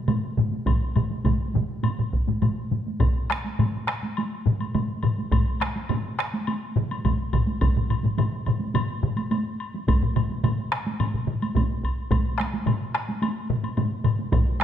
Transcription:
0.08 taiko low-mid medium
0.08 taiko mid medium
0.08 taiko high medium
0.08 high woodblock soft
0.37 taiko low-mid medium
0.37 taiko mid medium
0.37 taiko high soft
0.52 taiko high soft
0.66 taiko medium
0.66 taiko low-mid medium
0.66 taiko mid medium
0.66 taiko high medium
0.66 high woodblock soft
0.95 taiko low-mid medium
0.95 taiko mid loud
0.95 taiko high soft
0.95 high woodblock soft
1.11 taiko high soft
1.24 taiko medium
1.24 taiko low-mid medium
1.24 taiko mid medium
1.24 taiko high medium
1.24 high woodblock soft
1.54 taiko low-mid medium
1.54 taiko mid medium
1.54 taiko high medium
1.83 taiko low-mid medium
1.83 taiko mid medium
1.83 taiko high medium
1.83 high woodblock soft
1.99 taiko low-mid medium
1.99 taiko mid medium
2.13 taiko medium
2.13 taiko high soft
2.27 taiko low-mid medium
2.27 taiko mid medium
2.27 taiko high medium
2.42 taiko low-mid medium
2.42 taiko mid medium
2.42 taiko high medium
2.42 high woodblock soft
2.71 taiko low-mid medium
2.71 taiko mid medium
2.71 taiko high soft
2.87 taiko high soft
3.00 taiko medium
3.00 taiko low-mid medium
3.00 taiko mid medium
3.00 taiko high medium
3.00 high woodblock soft
3.30 taiko rim medium
3.30 taiko high soft
3.30 high woodblock soft
3.44 taiko high soft
3.59 taiko low-mid loud
3.59 taiko mid medium
3.59 taiko high medium
3.59 high woodblock soft
3.88 taiko rim medium
3.88 high woodblock soft
4.03 taiko high soft
4.17 taiko high medium
4.17 high woodblock soft
4.46 taiko low-mid loud
4.46 taiko mid medium
4.60 taiko high soft
4.60 high woodblock soft
4.75 taiko low-mid medium
4.75 taiko mid medium
4.75 taiko high medium
4.75 high woodblock soft
5.03 taiko low-mid medium
5.03 taiko mid medium
5.03 high woodblock soft
5.18 taiko high soft
5.32 taiko medium
5.32 taiko low-mid medium
5.32 taiko mid medium
5.32 taiko high medium
5.32 high woodblock soft
5.60 taiko rim medium
5.60 taiko high soft
5.60 high woodblock soft
5.76 taiko high medium
5.89 taiko low-mid medium
5.89 taiko mid loud
5.89 taiko high medium
5.89 high woodblock soft
6.18 taiko rim medium
6.18 high woodblock soft
6.34 taiko high medium
6.47 taiko high medium
6.47 high woodblock medium
6.76 taiko low-mid medium
6.76 taiko mid loud
6.91 taiko high medium
6.91 high woodblock soft
7.05 taiko medium
7.05 taiko low-mid medium
7.05 taiko mid medium
7.05 taiko high medium
7.05 high woodblock soft
7.33 taiko medium
7.33 taiko low-mid loud
7.33 taiko mid medium
7.33 high woodblock soft
7.47 taiko high medium
7.61 taiko medium
7.61 taiko low-mid medium
7.61 taiko mid medium
7.61 taiko high medium
7.61 high woodblock medium
7.76 taiko low-mid medium
7.76 taiko mid medium
7.90 taiko low-mid medium
7.90 taiko mid medium
7.90 taiko high soft
7.90 high woodblock soft
8.03 taiko low-mid medium
8.03 taiko mid medium
8.03 taiko high medium
8.18 taiko low-mid medium
8.18 taiko mid loud
8.18 taiko high medium
8.18 high woodblock soft
8.46 taiko low-mid medium
8.46 taiko mid medium
8.46 high woodblock soft
8.60 taiko high medium
8.74 taiko low-mid loud
8.74 taiko mid medium
8.74 taiko high medium
8.74 high woodblock medium
9.03 taiko low-mid loud
9.03 taiko mid medium
9.16 taiko high medium
9.16 high woodblock soft
9.31 taiko high medium
9.31 high woodblock soft
9.60 high woodblock soft
9.74 taiko high soft
9.88 taiko medium
9.88 taiko low-mid medium
9.88 taiko mid medium
9.88 taiko high medium
9.88 high woodblock soft
10.02 taiko low-mid medium
10.02 taiko mid medium
10.16 taiko low-mid medium
10.16 taiko mid loud
10.16 taiko high soft
10.16 high woodblock soft
10.31 taiko high medium
10.44 taiko low-mid loud
10.44 taiko mid loud
10.44 taiko high medium
10.44 high woodblock soft
10.72 taiko rim medium
10.72 high woodblock soft
10.87 taiko high medium
11.00 taiko low-mid medium
11.00 taiko mid medium
11.00 taiko high medium
11.00 high woodblock soft
11.14 taiko low-mid medium
11.14 taiko mid medium
11.27 taiko low-mid medium
11.27 taiko mid medium
11.42 taiko high medium
11.42 high woodblock soft
11.55 taiko medium
11.55 taiko low-mid medium
11.55 taiko mid medium
11.55 taiko high medium
11.55 high woodblock soft
11.83 taiko medium
11.83 high woodblock soft
12.11 taiko medium
12.11 taiko low-mid medium
12.11 taiko mid medium
12.11 taiko high medium
12.11 high woodblock medium
12.38 taiko rim medium
12.38 high woodblock soft
12.40 taiko rim medium
12.40 taiko high medium
12.54 taiko high medium
12.66 taiko low-mid loud
12.66 taiko mid medium
12.66 taiko high medium
12.66 high woodblock soft
12.94 taiko rim medium
12.94 high woodblock soft
13.09 taiko high medium
13.22 taiko high medium
13.22 high woodblock soft
13.50 taiko low-mid loud
13.50 taiko mid loud
13.63 taiko high medium
13.63 high woodblock soft
13.77 taiko low-mid medium
13.77 taiko mid loud
13.77 taiko high medium
13.77 high woodblock soft
14.04 taiko low-mid loud
14.04 taiko mid medium
14.04 high woodblock soft
14.19 taiko high medium
14.32 taiko loud
14.32 taiko low-mid medium
14.32 taiko mid medium
14.32 taiko high medium
14.32 high woodblock soft
14.60 taiko rim medium
14.60 taiko high soft

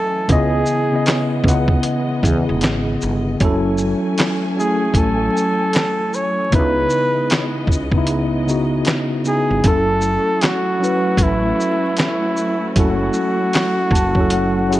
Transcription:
0.00 9.60 E3 medium
0.00 0.26 F#3 medium
0.00 0.26 A3 medium
0.00 0.26 C#4 medium
0.00 0.27 A4 loud
0.00 0.26 G#5 medium
0.28 0.62 C#2 loud
0.28 0.68 C#3 loud
0.28 3.37 C#3 medium
0.28 3.37 G#3 medium
0.28 3.37 B3 medium
0.28 0.68 B3 loud
0.28 0.69 E4 loud
0.28 1.43 G#4 loud
0.28 3.37 D#5 medium
0.28 kick loud
0.28 closed hi-hat medium
0.32 0.70 D#5 loud
0.66 shaker soft
0.91 1.31 C#3 medium
0.91 1.31 B3 medium
0.91 1.32 E4 medium
0.96 1.33 D#5 medium
1.06 snare loud
1.06 clap medium
1.06 closed hi-hat medium
1.44 1.77 C#2 medium
1.44 2.00 C#3 medium
1.44 2.01 B3 medium
1.44 2.02 E4 medium
1.44 kick loud
1.48 2.03 F#5 loud
1.48 closed hi-hat medium
1.48 shaker medium
1.68 kick medium
1.83 closed hi-hat medium
2.23 2.44 E2 medium
2.23 3.02 C#3 medium
2.23 3.03 B3 medium
2.23 3.04 E4 medium
2.23 kick loud
2.23 closed hi-hat soft
2.23 shaker soft
2.28 3.04 G#4 medium
2.49 2.64 E1 medium
2.61 2.96 G#1 loud
2.61 snare loud
2.61 clap medium
2.61 closed hi-hat medium
3.01 3.35 G1 loud
3.01 shaker soft
3.40 3.93 F#1 loud
3.40 4.19 F#3 loud
3.40 6.49 F#3 medium
3.40 6.49 A3 medium
3.40 6.49 C#4 medium
3.40 4.20 C#4 loud
3.40 4.21 E4 loud
3.40 6.49 G#5 medium
3.40 kick loud
3.40 closed hi-hat medium
3.45 4.21 A4 loud
3.78 shaker soft
4.18 snare loud
4.18 clap medium
4.18 closed hi-hat medium
4.56 5.64 F#3 medium
4.56 5.65 C#4 medium
4.56 5.66 E4 medium
4.56 4.99 G#4 medium
4.56 shaker medium
4.61 5.67 A3 medium
4.94 5.27 A1 medium
4.94 kick medium
4.94 closed hi-hat medium
4.98 6.16 A4 loud
5.37 shaker soft
5.73 snare loud
5.73 clap loud
5.73 closed hi-hat medium
6.14 6.53 C#5 loud
6.14 shaker soft
6.51 6.85 C#2 loud
6.51 7.46 C#3 medium
6.51 9.61 C#3 medium
6.51 9.61 G#3 medium
6.51 7.47 B3 medium
6.51 9.61 B3 medium
6.51 7.48 D#4 medium
6.51 7.66 B4 loud
6.51 9.61 D#5 medium
6.51 kick loud
6.51 closed hi-hat medium
6.55 7.48 E4 loud
6.90 shaker soft
7.30 snare loud
7.30 clap medium
7.30 closed hi-hat medium
7.67 8.82 C#2 medium
7.67 kick loud
7.72 shaker soft
7.92 8.32 C#3 medium
7.92 8.33 B3 medium
7.92 kick medium
7.96 8.34 D#4 medium
7.96 8.35 E4 loud
8.07 closed hi-hat medium
8.46 9.02 C#3 medium
8.46 9.03 B3 medium
8.46 9.03 D#4 medium
8.46 shaker soft
8.50 9.04 F#4 medium
8.85 snare loud
8.85 clap loud
8.85 closed hi-hat medium
9.25 9.54 C#3 medium
9.25 9.55 B3 medium
9.25 9.55 D#4 medium
9.25 9.68 G#4 loud
9.25 shaker soft
9.29 9.56 E4 medium
9.50 9.62 G1 medium
9.64 10.16 F#1 loud
9.64 10.42 F#3 medium
9.64 14.79 F#3 medium
9.64 14.79 A3 medium
9.64 14.79 C#4 medium
9.64 10.43 C#4 medium
9.64 14.79 E4 medium
9.64 10.44 E4 medium
9.64 14.79 F#4 medium
9.64 10.46 A4 loud
9.64 kick loud
9.64 closed hi-hat medium
9.68 10.45 A4 loud
10.01 shaker medium
10.41 11.24 F#4 loud
10.41 snare loud
10.41 clap medium
10.41 closed hi-hat medium
10.80 11.88 F#3 medium
10.80 11.89 C#4 medium
10.80 11.89 E4 medium
10.84 11.90 B4 medium
10.84 shaker soft
11.17 11.51 A1 medium
11.17 kick medium
11.17 closed hi-hat medium
11.23 11.99 E4 loud
11.60 shaker soft
11.97 12.73 E4 loud
11.97 snare loud
11.97 clap medium
11.97 closed hi-hat medium
12.37 shaker medium
12.75 13.08 F#1 loud
12.75 13.70 F#3 medium
12.75 13.71 C#4 medium
12.75 13.72 E4 medium
12.75 14.79 F#4 loud
12.75 kick loud
12.75 closed hi-hat medium
12.80 13.72 A4 loud
13.13 shaker soft
13.53 snare loud
13.53 clap medium
13.53 closed hi-hat medium
13.91 14.79 F#1 medium
13.91 14.29 A5 medium
13.91 kick medium
13.95 closed hi-hat medium
13.95 shaker medium
14.15 14.56 F#3 loud
14.15 14.56 C#4 medium
14.15 kick medium
14.19 14.57 E4 medium
14.19 14.58 A4 loud
14.30 14.69 F#5 medium
14.30 closed hi-hat medium
14.69 14.79 F#3 medium
14.69 14.79 C#4 medium
14.69 14.79 E4 medium
14.69 14.79 F#5 medium
14.69 closed hi-hat soft
14.69 shaker soft
14.73 14.79 G#4 medium

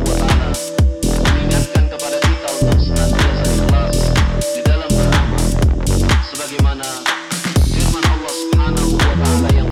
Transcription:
0.00 7.52 E4 medium
0.00 7.52 B4 medium
0.00 7.52 D5 medium
0.06 0.28 E1 loud
0.06 open hi-hat loud
0.06 ride medium
0.19 closed hi-hat medium
0.30 0.53 E1 loud
0.30 kick loud
0.30 clap loud
0.30 closed hi-hat medium
0.54 open hi-hat loud
0.54 ride medium
0.68 closed hi-hat soft
0.78 kick loud
0.78 closed hi-hat medium
1.03 1.38 E1 medium
1.03 open hi-hat loud
1.03 ride medium
1.16 closed hi-hat soft
1.26 kick loud
1.26 clap loud
1.26 closed hi-hat medium
1.40 1.62 E1 loud
1.51 open hi-hat loud
1.51 ride medium
1.65 closed hi-hat medium
1.75 kick loud
1.75 closed hi-hat medium
1.99 open hi-hat loud
1.99 ride medium
2.13 closed hi-hat medium
2.23 kick loud
2.23 clap loud
2.23 closed hi-hat medium
2.48 open hi-hat loud
2.48 ride medium
2.61 2.83 E1 loud
2.61 closed hi-hat medium
2.72 kick loud
2.72 closed hi-hat medium
2.85 3.08 E1 loud
2.96 open hi-hat loud
2.96 ride medium
3.10 3.43 G1 loud
3.10 closed hi-hat medium
3.20 kick loud
3.20 clap loud
3.20 closed hi-hat medium
3.45 3.67 E1 loud
3.45 open hi-hat loud
3.45 ride medium
3.58 closed hi-hat medium
3.69 3.91 E1 loud
3.69 kick loud
3.69 closed hi-hat medium
3.93 4.15 E1 loud
3.93 open hi-hat loud
3.93 ride medium
4.07 closed hi-hat medium
4.17 4.40 E1 loud
4.17 kick loud
4.17 clap loud
4.17 closed hi-hat medium
4.41 open hi-hat loud
4.41 ride medium
4.55 closed hi-hat medium
4.66 kick loud
4.66 closed hi-hat medium
4.90 5.25 E1 loud
4.90 open hi-hat loud
4.90 ride medium
5.03 closed hi-hat medium
5.14 kick loud
5.14 clap loud
5.14 closed hi-hat medium
5.27 5.49 E1 loud
5.38 open hi-hat loud
5.38 ride medium
5.52 5.85 E1 loud
5.52 closed hi-hat medium
5.62 kick loud
5.62 closed hi-hat medium
5.87 6.09 F#1 loud
5.87 open hi-hat loud
5.87 ride medium
6.00 closed hi-hat medium
6.10 kick loud
6.10 clap loud
6.10 closed hi-hat medium
6.35 open hi-hat loud
6.35 ride medium
6.48 closed hi-hat medium
6.59 kick loud
6.59 closed hi-hat medium
6.83 open hi-hat loud
6.83 ride medium
6.97 closed hi-hat medium
7.07 clap loud
7.07 closed hi-hat medium
7.32 snare medium
7.32 open hi-hat loud
7.32 ride medium
7.45 snare medium
7.45 closed hi-hat medium
7.56 7.91 E1 loud
7.56 9.70 E4 medium
7.56 kick loud
7.56 closed hi-hat medium
7.56 crash loud
7.80 open hi-hat loud
7.80 ride medium
7.92 9.70 B4 medium
7.92 closed hi-hat medium
7.97 9.70 B5 medium
8.04 kick loud
8.04 clap loud
8.04 closed hi-hat medium
8.28 open hi-hat loud
8.28 ride medium
8.42 closed hi-hat medium
8.53 kick loud
8.53 closed hi-hat medium
8.66 8.99 E1 loud
8.77 open hi-hat loud
8.77 ride medium
8.90 closed hi-hat medium
9.01 9.12 E1 loud
9.01 kick loud
9.01 clap loud
9.01 closed hi-hat medium
9.14 9.48 E2 loud
9.25 open hi-hat loud
9.25 ride medium
9.39 closed hi-hat medium
9.49 9.70 E1 loud
9.49 kick loud
9.49 closed hi-hat medium

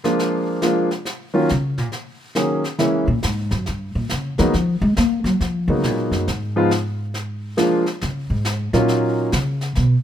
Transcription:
0.04 0.60 F3 medium
0.04 0.59 G#3 medium
0.04 0.59 A#3 medium
0.04 0.60 D4 medium
0.04 0.59 F4 medium
0.04 snare soft
0.19 brush sweep soft
0.19 snare soft
0.62 0.88 F3 medium
0.62 0.88 G#3 medium
0.62 0.88 A#3 medium
0.62 0.88 D4 medium
0.62 0.88 F4 medium
0.62 snare medium
0.91 snare soft
1.05 brush sweep medium
1.05 snare soft
1.34 1.48 D#3 medium
1.34 1.47 F#3 medium
1.34 1.48 A#3 medium
1.34 1.48 C#4 medium
1.34 1.48 F4 medium
1.49 1.78 C#3 loud
1.49 snare medium
1.78 1.87 A#2 medium
1.78 snare soft
1.92 brush sweep soft
1.92 snare soft
2.35 2.62 D#3 medium
2.35 2.62 F#3 soft
2.35 2.62 A#3 soft
2.35 2.62 C#4 soft
2.35 2.62 G#4 medium
2.35 snare medium
2.64 snare soft
2.79 3.05 E3 medium
2.79 3.05 G#3 soft
2.79 3.05 A#3 soft
2.79 3.05 C#4 medium
2.79 3.05 E4 medium
2.79 brush sweep medium
2.79 snare medium
3.07 3.22 A#2 medium
3.23 3.51 G#2 medium
3.23 snare medium
3.51 3.66 F#2 medium
3.51 snare soft
3.66 3.95 G2 medium
3.66 brush sweep soft
3.66 snare soft
3.95 4.10 A#2 medium
4.09 4.38 C#3 medium
4.09 snare medium
4.38 4.53 E3 medium
4.38 4.52 F#3 medium
4.38 4.52 G#3 medium
4.38 4.52 A#3 medium
4.38 4.52 B3 medium
4.38 4.53 D#4 medium
4.38 snare soft
4.53 4.81 F3 medium
4.53 brush sweep medium
4.53 snare soft
4.82 4.96 G#3 medium
4.97 5.24 A#3 loud
4.97 snare medium
5.24 5.39 F#3 medium
5.24 snare soft
5.41 5.67 F3 medium
5.41 brush sweep medium
5.41 snare soft
5.68 5.84 C#3 medium
5.68 6.25 F#3 medium
5.68 6.25 G#3 soft
5.68 6.25 A#3 soft
5.68 6.25 B3 soft
5.68 6.25 D#4 medium
5.84 6.11 A#2 medium
5.84 snare medium
6.11 6.26 F#2 medium
6.11 snare soft
6.28 7.54 G#2 medium
6.28 brush sweep medium
6.28 snare soft
6.56 6.70 F3 medium
6.56 6.70 G#3 medium
6.56 6.70 B3 medium
6.56 6.70 D#4 medium
6.56 6.70 F4 medium
6.71 snare medium
7.14 brush sweep soft
7.14 snare soft
7.57 7.83 F3 medium
7.57 7.83 G#3 medium
7.57 7.83 A#3 medium
7.57 7.83 D4 medium
7.57 7.83 F4 medium
7.57 snare medium
7.86 snare soft
8.01 8.29 C#3 medium
8.01 brush sweep soft
8.01 snare medium
8.30 8.70 G#2 medium
8.45 snare medium
8.73 9.28 A#2 medium
8.73 9.29 F#3 medium
8.73 9.29 A#3 medium
8.73 9.29 C#4 medium
8.73 9.29 D#4 medium
8.73 9.29 F4 medium
8.73 snare soft
8.88 brush sweep medium
8.88 snare soft
9.32 9.73 C#3 loud
9.32 snare medium
9.61 snare soft
9.75 9.94 B2 medium
9.75 brush sweep soft
9.75 snare soft

